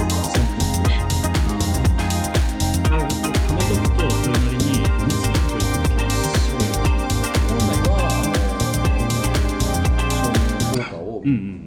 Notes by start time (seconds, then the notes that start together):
Already playing: F2 G#3 C4 D#4 F5 G5 A#5
0.00 D#4 F4 G#4
0.10 open hi-hat
0.24 closed hi-hat, muted conga, high conga, shaker
0.35 kick, snare, closed hi-hat, shaker
0.49 shaker
0.60 F1, open hi-hat, high conga
0.73 F2, closed hi-hat, muted conga, high conga, shaker
0.84 D#4 F4 G#4, muted picked electric bass stroke, kick, closed hi-hat, shaker
0.99 F1, shaker
1.09 G#3 C4 D#4 G4, open hi-hat, high conga, low conga
1.23 F2 D#4 F4 G#4, closed hi-hat, shaker
1.34 D#2 G#3 C4 D#4 G4, kick, snare, closed hi-hat, shaker
1.48 G#3 C4 D#4 G4, closed hi-hat, shaker
1.59 F2 G#3 C4 D#4 G5, open hi-hat, low conga
1.74 C2, low conga, shaker
1.84 F2, muted clean electric guitar stroke, kick, closed hi-hat, shaker
1.98 D#4 F4 G#4, snare, closed hi-hat, shaker
2.10 open hi-hat
2.24 closed hi-hat, muted conga, high conga, shaker
2.35 kick, snare, closed hi-hat, shaker
2.49 closed hi-hat, shaker
2.60 F1, open hi-hat
2.74 F2, closed hi-hat, muted conga, high conga, shaker
2.84 D#4 F4 A#4, kick, closed hi-hat, shaker
2.99 shaker
3.09 G#3 C4 D#4 G4, open hi-hat, muted conga, low conga
3.23 D#4 F4 G#4, closed hi-hat, shaker
3.35 G#3 C4 D#4 G4, kick, snare, closed hi-hat, shaker
3.48 F1 G#3 C4 D#4 G4, closed hi-hat, shaker
3.59 G#1 A#3 C4 D4 G4 A#4 C5 G5 C6 D6, open hi-hat, low conga
3.73 G#2, low conga, shaker
3.85 G#1, kick, closed hi-hat, shaker
3.98 D4 G4 A#4 C5, closed hi-hat, shaker
4.10 open hi-hat
4.23 closed hi-hat, muted conga, high conga, shaker
4.35 kick, snare, closed hi-hat, shaker
4.49 shaker
4.59 G#2, open hi-hat, high conga
4.74 G#1, closed hi-hat, muted conga, high conga, shaker
4.84 D4 G4 A#4 C5, kick, closed hi-hat, shaker
4.99 G#2, shaker
5.09 A#3 C4 D4 G4, open hi-hat, high conga, low conga
5.23 G#1 D4 G4 A#4 C5, closed hi-hat, shaker
5.34 D#2 A#3 C4 D4 G4, kick, snare, closed hi-hat, shaker
5.48 A#3 C4 D4 G4, closed hi-hat, shaker
5.59 G#1 A#3 C4 D4 G4, open hi-hat, low conga
5.74 D#2, low conga, shaker
5.84 G#1, muted clean electric guitar stroke, kick, closed hi-hat, shaker
5.98 D4 G4 A#4 C5, closed hi-hat, shaker
6.10 open hi-hat
6.24 closed hi-hat, muted conga, high conga, shaker
6.35 kick, snare, closed hi-hat, shaker
6.49 shaker
6.60 G#2, open hi-hat
6.74 G#1, closed hi-hat, muted conga, high conga, shaker
6.84 D4 G4 A#4 C5, kick, closed hi-hat, shaker
6.99 shaker
7.09 G#1 A#3 C4 D4 G4, open hi-hat, muted conga, low conga
7.23 D4 G4 A#4 C5, muted picked electric bass stroke, closed hi-hat, shaker
7.34 G#2 A#3 C4 D4 G4, kick, snare, closed hi-hat, shaker
7.48 G#1 A#3 C4 D4 G4, closed hi-hat, shaker
7.59 G#2 G#3 C4 D4 G5, open hi-hat, low conga
7.73 G#1, low conga, shaker
7.84 A#1 G#3 G5, muted clean electric guitar stroke, kick, closed hi-hat, shaker
7.98 D4 G4 G#4 C5, closed hi-hat, shaker
8.10 open hi-hat
8.23 closed hi-hat, muted conga, high conga, shaker
8.35 kick, snare, closed hi-hat, shaker
8.49 shaker
8.60 A#2, open hi-hat, high conga
8.74 A#1, closed hi-hat, muted conga, high conga, shaker
8.84 D4 G4 G#4 C5, muted picked electric bass stroke, kick, closed hi-hat, shaker
8.99 A#2, shaker
9.09 G#3 C4 D4 G4, open hi-hat, high conga, low conga
9.23 A#1 D4 G4 G#4 C5, closed hi-hat, shaker
9.34 G#2 G#3 C4 D4 G4, kick, snare, closed hi-hat, shaker
9.48 G#3 C4 D4 G4, closed hi-hat, shaker
9.59 A#1 G#3 C4 D4 G5, open hi-hat, low conga
9.74 F2, low conga, shaker
9.84 A#1, muted clean electric guitar stroke, kick, closed hi-hat, shaker
9.98 D4 G4 G#4 C5, closed hi-hat, shaker
10.10 open hi-hat
10.23 closed hi-hat, muted conga, high conga, shaker
10.35 kick, snare, closed hi-hat, shaker
10.49 closed hi-hat, shaker
10.60 A#2, open hi-hat, high conga